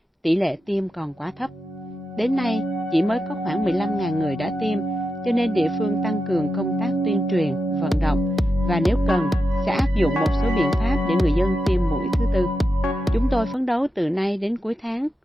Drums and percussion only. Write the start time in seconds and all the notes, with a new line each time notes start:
7.92 kick
8.38 kick
8.85 kick
9.32 kick
9.79 kick
10.26 kick
10.73 kick
11.20 kick
11.66 kick
12.13 kick
12.60 kick
13.07 kick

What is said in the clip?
tỷ lệ tiêm còn quá thấp. Đến nay, chỉ mới có khoảng 15.000 người đã tiêm, cho nên địa phương tăng cường công tác tuyên truyền, vận động, và nếu cần, sẽ áp dụng một số biện pháp để người dân tiêm mũi thứ tư. Chúng tôi phấn đấu từ nay đến cuối tháng